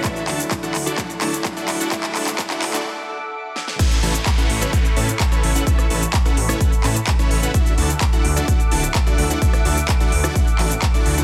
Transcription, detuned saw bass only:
\new Staff \with { instrumentName = "Detuned saw bass" } { \clef bass \time 4/4 \key a \major \tempo 4 = 128 r8 d,8 r8 d,8 r8 d,8 r8 d,8 | r8 d,8 r8 d,8 r2 | r8 a,,8 r8 a,,8 r8 a,8 r8 a,,8 | r8 a,,8 r8 a,,8 r8 a,8 r8 a,,8 |
r8 d,8 r8 d,8 r8 d,,8 r8 d,8 | r8 d,8 r8 d,8 r8 a,,8 r8 d,8 | }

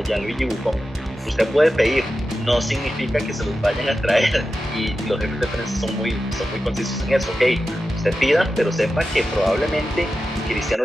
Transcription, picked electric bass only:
\new Staff \with { instrumentName = "Picked electric bass" } { \clef bass \time 4/4 \key a \phrygian \tempo 4 = 134 c,8 c,8 c,8 c,8 c,8 c,8 c,8 c,8 | d,,8 d,,8 d,,8 d,,8 d,,4 d,,8 d,,8 | d,,8 d,,8 d,,8 d,,8 d,,8 d,,8 d,,8 d,8 | c,8 c,8 c,8 c,8 c,4 c,8 g,,8 |
a,,8 a,,8 a,,8 a,,8 a,,8 a,,8 a,,8 cis,8 | \key d \minor d,,8 d,,8 d,,4 g,,8 d,,8 d,,8 d,,8 | }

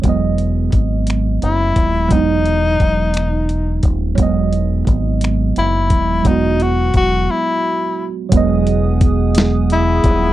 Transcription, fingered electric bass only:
\new Staff \with { instrumentName = "Fingered electric bass" } { \clef bass \time 6/8 \key e \major \tempo 4. = 58 e,,4 gis,,4 fis,,8 dis,,8 | e,,4 e,,4. dis,,8 | e,,4 gis,,4 fis,,8 dis,,8 | e,,4 e,,8 r4. |
e,,2~ e,,8 dis,,8 | }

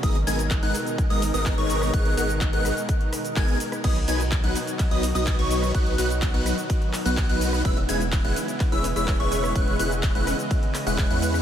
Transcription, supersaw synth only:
\new Staff \with { instrumentName = "Supersaw synth" } { \time 4/4 \key b \major \tempo 4 = 126 <gis b dis' ais' dis''>16 r16 <gis b dis' ais' gis''>16 r8 <gis b dis' ais' fis''>16 r8. <gis b dis' ais' dis''>16 r16 <gis b dis' ais' dis''>8 <gis b dis' ais' cis''>8. | <gis b dis' ais' fis''>8 <gis b dis' ais' fis''>16 r8 <gis b dis' ais' fis''>8 r4 r16 <gis b dis' ais' gis''>8 r8 | <fis b dis' b' dis''>16 r16 <fis b dis' b' gis''>16 r8 <fis b dis' b' fis''>16 r8. <fis b dis' b' dis''>16 r16 <fis b dis' b' dis''>8 <fis b dis' b' cis''>8. | <fis b dis' b' fis''>8 <fis b dis' b' fis''>16 r8 <fis b dis' b' fis''>8 r4 <fis b dis' b' fis''>8 <fis b dis' b' fis''>8. |
<gis cis' e' b' e''>16 r16 <gis cis' e' b' gis''>16 r8 <gis cis' e' b' fis''>16 r8. <gis cis' e' b' e''>16 r16 <gis cis' e' b' e''>8 <gis cis' e' b' cis''>8. | <gis cis' e' b' fis''>8 <gis cis' e' b' fis''>16 r8 <gis cis' e' b' fis''>8 r4 <gis cis' e' b' fis''>8 <gis cis' e' b' fis''>8. | }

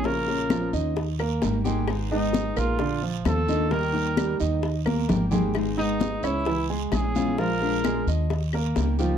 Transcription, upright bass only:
\new Staff \with { instrumentName = "Upright bass" } { \clef bass \time 4/4 \key dis \phrygian \tempo 4 = 131 ais,,4. dis,4. gis,,4~ | gis,,4. ais,,4. dis,4~ | dis,4. dis,4. gis,,4~ | gis,,4. cis,4. ais,,4~ |
ais,,4. dis,4. cis,4 | }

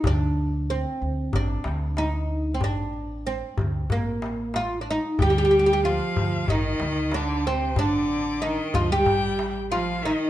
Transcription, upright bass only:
\new Staff \with { instrumentName = "Upright bass" } { \clef bass \time 4/4 \tempo 4 = 93 d,4. d,8 a,,8 d,4. | a,,4. d,8 a,,2 | d,4. d,8 a,,8 d,4. | a,,4. d,8 a,,2 | }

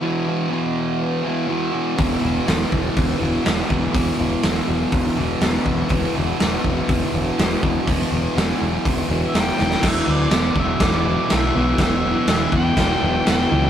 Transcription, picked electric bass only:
\new Staff \with { instrumentName = "Picked electric bass" } { \clef bass \time 4/4 \key e \minor \tempo 4 = 122 r1 | e,,8 e,,8 e,,8 e,,8 e,,8 e,,8 e,,8 e,,8 | e,,8 e,,8 e,,8 e,,8 e,,8 e,,8 e,,8 e,,8 | e,,8 e,,8 e,,8 e,,8 e,,8 e,,8 e,,8 e,,8 |
e,,8 e,,8 e,,8 e,,8 e,,8 e,,8 e,,8 e,,8 | e,,8 d,8 e,,8 e,,8 e,,4 b,,8 b,,8 | e,,4 e,,8 e,8 e,,8 e,,8 e,,8 cis,8 | }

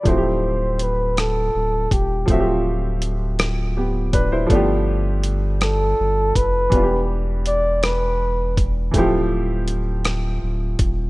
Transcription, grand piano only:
\new Staff \with { instrumentName = "Grand piano" } { \time 6/8 \key d \dorian \tempo 4. = 54 << { r2. | r2 <b g'>8 <d' b'>16 <e' c''>16~ | <e' c''>16 r2 r8. | r2. |
r2. | } \\ { <f a c' e' fis' g'>2. | <f a c' fis' g' e''>2. | <f a b d' g'>2. | <e g b d' f' g'>2. |
<e f a c' e' g'>2. | } >> }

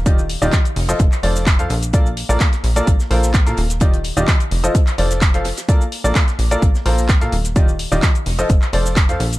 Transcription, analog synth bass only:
\new Staff \with { instrumentName = "Analog synth bass" } { \clef bass \time 4/4 \key bes \major \tempo 4 = 128 ees,,8. ees,,16 r8 f,,16 r16 f,,16 r16 f,,8. f,16 bes,,8~ | bes,,8. bes,,16 r8 bes,,16 r16 bes,,16 r16 bes,,8. bes,16 ees,,8~ | ees,,8. ees,,16 r8 f,,16 r8. f,,4~ f,,16 r16 | r8. bes,,16 r8 bes,,16 r16 bes,,16 r16 bes,,8. bes,16 ees,,8~ |
ees,,8. ees,,16 r8 f,,16 r16 f,,16 r16 f,,8. f,16 bes,,8 | }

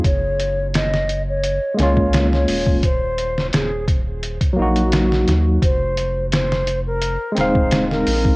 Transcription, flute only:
\new Staff \with { instrumentName = "Flute" } { \time 4/4 \key f \phrygian \tempo 4 = 86 des''4 ees''8. des''8. des''8. des''8. | c''4 aes'8 r4 ges'4~ ges'16 r16 | c''4 c''8. bes'8. c''8. bes'8. | }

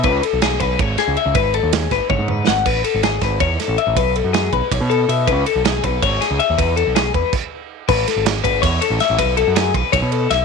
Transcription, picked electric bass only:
\new Staff \with { instrumentName = "Picked electric bass" } { \clef bass \time 7/8 \key a \lydian \tempo 4 = 161 cis,8 r16 b,,8. b,,8 gis,,8 r16 cis,16 r16 cis,16 | gis,,8. dis,8. gis,,16 r16 gis,,16 gis,8. gis,,8 | a,,8 r16 gis,,8. gis,,8 e,8 r16 a,,16 r16 a,,16 | b,,8. fis,8. b,,16 r16 b,,16 b,8. b,8 |
cis,8 r16 b,,8. b,,8 gis,,8 r16 cis,16 r16 dis,16 | e,8. b,,8. e,16 r4. r16 | a,,8 r16 gis,,8. gis,,8 e,8 r16 a,,16 r16 a,,16 | b,,8. fis,8. b,,16 r16 b,,16 b,8. b,,8 | }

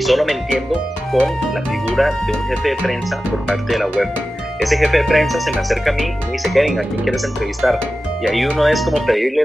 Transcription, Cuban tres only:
\new Staff \with { instrumentName = "Cuban tres" } { \time 4/4 \key bes \major \tempo 4 = 131 d'8 f'4 ees''4 bes'8 ees''8 d''8~ | d''8 bes'4 aes'8 fis'8 aes'4 d''8 | d'8 f'4 ees''4 bes'8 ees''8 d''8~ | d''8 bes'4 aes'8 ges'8 aes'4 d''8 |
d'8 f'4 ees''4 bes'8 ees''8 d''8 | }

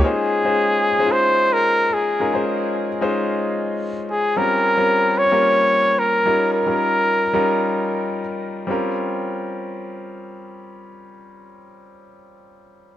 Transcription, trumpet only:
\new Staff \with { instrumentName = "Trumpet" } { \time 4/4 \key bes \dorian \tempo 4 = 111 aes'2 c''8. bes'8. aes'8~ | aes'8 r2. aes'8 | bes'4. des''4. bes'4 | bes'2. r4 |
r1 | r1 | }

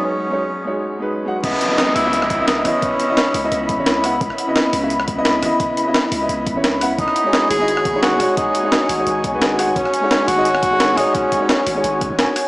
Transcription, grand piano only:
\new Staff \with { instrumentName = "Grand piano" } { \time 4/4 \key cis \minor \tempo 4 = 173 <gis dis' fis' cis''>8. <gis dis' fis' cis''>16 r8. <gis dis' fis' cis''>4 <gis dis' fis' b'>8. <gis dis' fis' fis''>16 r16 | <cis b e' dis''>8. <cis b e' dis''>4 <cis b e' e''>16 r8. <cis b e' dis''>8. <cis b e' dis''>8~ | <cis b e' dis''>8. <cis b e' dis''>16 r8. <cis b e' dis''>4 <cis b e' cis''>8. <cis b e' fis''>16 r16 | r8. <cis b e' dis''>4 <cis b e' e''>16 r8. <cis b e' dis''>8. <cis b e' dis''>8~ |
<cis b e' dis''>8. <cis b e' dis''>16 r8. <cis b e' dis''>4 <cis b e' cis''>8. <cis b e' fis''>16 r16 | r8. <gis dis' fis' cis''>4 <gis dis' fis' dis''>16 r8. <gis dis' fis' cis''>8. <gis dis' fis' cis''>8~ | <gis dis' fis' cis''>8. <gis dis' fis' cis''>16 r8. <gis dis' fis' cis''>4 <gis dis' fis' b'>8. <gis dis' fis' fis''>16 r16 | r8. <gis dis' fis' cis''>4 <gis dis' fis' dis''>16 r8. <gis dis' fis' cis''>8. <gis dis' fis' cis''>8~ |
<gis dis' fis' cis''>8. <gis dis' fis' cis''>16 r8. <gis dis' fis' cis''>4 r4 r16 | }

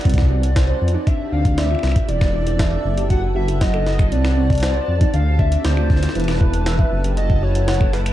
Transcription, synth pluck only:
\new Staff \with { instrumentName = "Synth pluck" } { \time 4/4 \key d \mixolydian \tempo 4 = 118 c'16 r16 c'16 r16 c''16 c''16 r16 ees'16 d'16 r16 d'16 d'16 d''16 f'16 r8 | e'16 r16 e'16 r16 e''16 e''16 r16 g'16 fis'16 r16 fis'16 fis'16 fis''16 a'16 r8 | c'16 r16 c'16 r16 c''16 c''16 r16 ees'16 d'16 r16 d'16 d'16 d''16 f'16 r8 | e'16 r16 e'16 r16 e''16 e''16 r16 g'16 fis'16 r16 fis'16 fis'16 fis''16 a'16 r8 | }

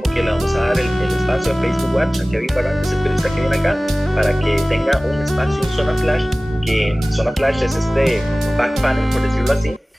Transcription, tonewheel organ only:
<<
  \new Staff \with { instrumentName = "Tonewheel organ" } { \time 7/8 \key a \dorian \tempo 4 = 86 r2. r8 | r2. r8 | r2 r8 e''8 fis''8 | r2. r8 | }
  \new Staff \with { instrumentName = "Tonewheel organ" } { \time 7/8 \key a \dorian <e g d'>2.~ <e g d'>8 | <g d' b'>2.~ <g d' b'>8 | <d a fis'>2.~ <d a fis'>8 | <a g' c''>2.~ <a g' c''>8 | }
>>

